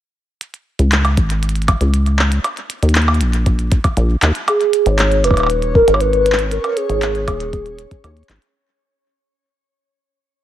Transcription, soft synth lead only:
0, 0, Header, 1, 2, 480
1, 0, Start_track
1, 0, Key_signature, 5, "minor"
1, 0, Tempo, 508475
1, 389, Time_signature, 4, 2, 24, 8
1, 9851, End_track
2, 0, Start_track
2, 0, Title_t, "Soft synth lead"
2, 0, Program_c, 0, 80
2, 4231, Note_on_c, 0, 68, 100
2, 4591, Note_on_c, 0, 73, 118
2, 4605, Note_off_c, 0, 68, 0
2, 4948, Note_on_c, 0, 71, 112
2, 4962, Note_off_c, 0, 73, 0
2, 5423, Note_off_c, 0, 71, 0
2, 5429, Note_on_c, 0, 70, 97
2, 5602, Note_on_c, 0, 73, 76
2, 5616, Note_off_c, 0, 70, 0
2, 5669, Note_on_c, 0, 71, 102
2, 5684, Note_off_c, 0, 73, 0
2, 6148, Note_on_c, 0, 70, 94
2, 6162, Note_off_c, 0, 71, 0
2, 6389, Note_on_c, 0, 68, 94
2, 6403, Note_off_c, 0, 70, 0
2, 6863, Note_off_c, 0, 68, 0
2, 6869, Note_on_c, 0, 68, 91
2, 7791, Note_off_c, 0, 68, 0
2, 9851, End_track
0, 0, End_of_file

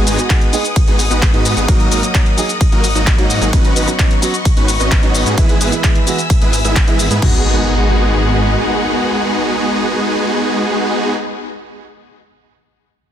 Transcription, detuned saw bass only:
0, 0, Header, 1, 2, 480
1, 0, Start_track
1, 0, Key_signature, 5, "minor"
1, 0, Tempo, 461538
1, 1752, Time_signature, 4, 2, 24, 8
1, 13644, End_track
2, 0, Start_track
2, 0, Title_t, "Detuned saw bass"
2, 0, Program_c, 0, 39
2, 70, Note_on_c, 0, 32, 99
2, 180, Note_off_c, 0, 32, 0
2, 911, Note_on_c, 0, 32, 99
2, 1127, Note_off_c, 0, 32, 0
2, 1150, Note_on_c, 0, 32, 104
2, 1367, Note_off_c, 0, 32, 0
2, 1390, Note_on_c, 0, 44, 102
2, 1607, Note_off_c, 0, 44, 0
2, 1629, Note_on_c, 0, 32, 101
2, 1727, Note_off_c, 0, 32, 0
2, 1751, Note_on_c, 0, 32, 101
2, 1967, Note_off_c, 0, 32, 0
2, 1990, Note_on_c, 0, 32, 96
2, 2100, Note_off_c, 0, 32, 0
2, 2831, Note_on_c, 0, 32, 100
2, 3047, Note_off_c, 0, 32, 0
2, 3071, Note_on_c, 0, 32, 99
2, 3288, Note_off_c, 0, 32, 0
2, 3311, Note_on_c, 0, 44, 103
2, 3527, Note_off_c, 0, 44, 0
2, 3551, Note_on_c, 0, 32, 102
2, 3648, Note_off_c, 0, 32, 0
2, 3671, Note_on_c, 0, 32, 101
2, 3888, Note_off_c, 0, 32, 0
2, 3911, Note_on_c, 0, 32, 101
2, 4020, Note_off_c, 0, 32, 0
2, 4752, Note_on_c, 0, 32, 99
2, 4968, Note_off_c, 0, 32, 0
2, 4992, Note_on_c, 0, 32, 100
2, 5208, Note_off_c, 0, 32, 0
2, 5232, Note_on_c, 0, 32, 102
2, 5448, Note_off_c, 0, 32, 0
2, 5471, Note_on_c, 0, 44, 103
2, 5568, Note_off_c, 0, 44, 0
2, 5592, Note_on_c, 0, 32, 102
2, 5808, Note_off_c, 0, 32, 0
2, 5831, Note_on_c, 0, 32, 97
2, 5941, Note_off_c, 0, 32, 0
2, 6672, Note_on_c, 0, 32, 97
2, 6888, Note_off_c, 0, 32, 0
2, 6911, Note_on_c, 0, 32, 98
2, 7127, Note_off_c, 0, 32, 0
2, 7151, Note_on_c, 0, 32, 101
2, 7368, Note_off_c, 0, 32, 0
2, 7391, Note_on_c, 0, 44, 101
2, 7487, Note_off_c, 0, 44, 0
2, 7512, Note_on_c, 0, 32, 103
2, 8911, Note_off_c, 0, 32, 0
2, 13644, End_track
0, 0, End_of_file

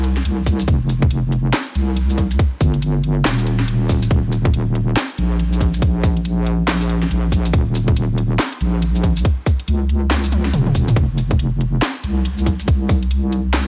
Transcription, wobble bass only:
0, 0, Header, 1, 2, 480
1, 0, Start_track
1, 0, Tempo, 428571
1, 759, Time_signature, 4, 2, 24, 8
1, 15310, End_track
2, 0, Start_track
2, 0, Title_t, "Wobble bass"
2, 0, Program_c, 0, 39
2, 0, Note_on_c, 0, 36, 102
2, 265, Note_off_c, 0, 36, 0
2, 281, Note_on_c, 0, 36, 99
2, 745, Note_off_c, 0, 36, 0
2, 759, Note_on_c, 0, 29, 100
2, 1704, Note_off_c, 0, 29, 0
2, 1961, Note_on_c, 0, 36, 98
2, 2665, Note_off_c, 0, 36, 0
2, 2919, Note_on_c, 0, 31, 98
2, 3624, Note_off_c, 0, 31, 0
2, 3640, Note_on_c, 0, 27, 95
2, 4585, Note_off_c, 0, 27, 0
2, 4600, Note_on_c, 0, 27, 99
2, 5545, Note_off_c, 0, 27, 0
2, 5801, Note_on_c, 0, 34, 98
2, 6505, Note_off_c, 0, 34, 0
2, 6519, Note_on_c, 0, 34, 95
2, 7944, Note_off_c, 0, 34, 0
2, 7960, Note_on_c, 0, 34, 97
2, 8425, Note_off_c, 0, 34, 0
2, 8438, Note_on_c, 0, 27, 98
2, 9384, Note_off_c, 0, 27, 0
2, 9639, Note_on_c, 0, 34, 99
2, 10344, Note_off_c, 0, 34, 0
2, 10840, Note_on_c, 0, 37, 103
2, 11785, Note_off_c, 0, 37, 0
2, 11800, Note_on_c, 0, 27, 98
2, 12265, Note_off_c, 0, 27, 0
2, 12279, Note_on_c, 0, 29, 94
2, 13224, Note_off_c, 0, 29, 0
2, 13479, Note_on_c, 0, 36, 101
2, 14184, Note_off_c, 0, 36, 0
2, 14198, Note_on_c, 0, 36, 100
2, 15310, Note_off_c, 0, 36, 0
2, 15310, End_track
0, 0, End_of_file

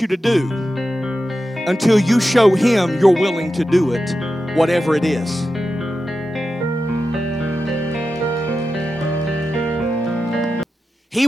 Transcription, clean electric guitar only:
0, 0, Header, 1, 2, 480
1, 0, Start_track
1, 0, Tempo, 531915
1, 212, Time_signature, 3, 2, 24, 8
1, 9593, End_track
2, 0, Start_track
2, 0, Title_t, "Clean electric guitar"
2, 0, Program_c, 0, 27
2, 227, Note_on_c, 0, 48, 38
2, 457, Note_on_c, 0, 55, 32
2, 695, Note_on_c, 0, 60, 39
2, 919, Note_off_c, 0, 55, 0
2, 930, Note_on_c, 0, 55, 32
2, 1169, Note_off_c, 0, 60, 0
2, 1173, Note_on_c, 0, 60, 34
2, 1412, Note_on_c, 0, 63, 35
2, 1418, Note_off_c, 0, 48, 0
2, 1646, Note_on_c, 0, 48, 36
2, 1871, Note_off_c, 0, 55, 0
2, 1882, Note_on_c, 0, 55, 34
2, 2121, Note_off_c, 0, 60, 0
2, 2125, Note_on_c, 0, 60, 37
2, 2357, Note_off_c, 0, 55, 0
2, 2368, Note_on_c, 0, 55, 38
2, 2596, Note_off_c, 0, 60, 0
2, 2599, Note_on_c, 0, 60, 37
2, 2846, Note_off_c, 0, 48, 0
2, 2849, Note_off_c, 0, 63, 0
2, 2852, Note_on_c, 0, 63, 43
2, 3080, Note_on_c, 0, 41, 42
2, 3087, Note_off_c, 0, 55, 0
2, 3108, Note_off_c, 0, 63, 0
2, 3328, Note_on_c, 0, 48, 35
2, 3558, Note_off_c, 0, 60, 0
2, 3561, Note_on_c, 0, 56, 40
2, 3805, Note_on_c, 0, 53, 37
2, 4034, Note_off_c, 0, 56, 0
2, 4045, Note_on_c, 0, 56, 39
2, 4283, Note_off_c, 0, 41, 0
2, 4284, Note_on_c, 0, 60, 39
2, 4527, Note_off_c, 0, 48, 0
2, 4527, Note_on_c, 0, 41, 43
2, 4773, Note_on_c, 0, 48, 37
2, 4999, Note_off_c, 0, 56, 0
2, 5005, Note_off_c, 0, 53, 0
2, 5010, Note_on_c, 0, 56, 40
2, 5241, Note_on_c, 0, 53, 35
2, 5475, Note_off_c, 0, 56, 0
2, 5485, Note_off_c, 0, 60, 0
2, 5486, Note_on_c, 0, 56, 37
2, 5726, Note_off_c, 0, 41, 0
2, 5733, Note_on_c, 0, 60, 38
2, 5963, Note_off_c, 0, 53, 0
2, 5966, Note_off_c, 0, 56, 0
2, 5969, Note_off_c, 0, 48, 0
2, 5969, Note_off_c, 0, 60, 0
2, 5973, Note_on_c, 0, 39, 37
2, 6216, Note_on_c, 0, 46, 36
2, 6445, Note_on_c, 0, 55, 42
2, 6682, Note_on_c, 0, 51, 38
2, 6913, Note_off_c, 0, 55, 0
2, 6924, Note_on_c, 0, 55, 38
2, 7168, Note_on_c, 0, 58, 39
2, 7170, Note_off_c, 0, 39, 0
2, 7410, Note_on_c, 0, 39, 42
2, 7412, Note_off_c, 0, 46, 0
2, 7654, Note_on_c, 0, 46, 36
2, 7881, Note_off_c, 0, 55, 0
2, 7885, Note_off_c, 0, 51, 0
2, 7892, Note_on_c, 0, 55, 42
2, 8131, Note_on_c, 0, 51, 38
2, 8357, Note_off_c, 0, 55, 0
2, 8368, Note_on_c, 0, 55, 44
2, 8603, Note_off_c, 0, 58, 0
2, 8607, Note_on_c, 0, 58, 41
2, 8610, Note_off_c, 0, 39, 0
2, 8833, Note_off_c, 0, 46, 0
2, 8844, Note_on_c, 0, 46, 41
2, 8849, Note_off_c, 0, 55, 0
2, 8850, Note_off_c, 0, 51, 0
2, 9084, Note_on_c, 0, 53, 34
2, 9321, Note_off_c, 0, 58, 0
2, 9321, Note_on_c, 0, 58, 46
2, 9550, Note_off_c, 0, 53, 0
2, 9560, Note_on_c, 0, 53, 39
2, 9593, Note_off_c, 0, 46, 0
2, 9593, Note_off_c, 0, 53, 0
2, 9593, Note_off_c, 0, 58, 0
2, 9593, End_track
0, 0, End_of_file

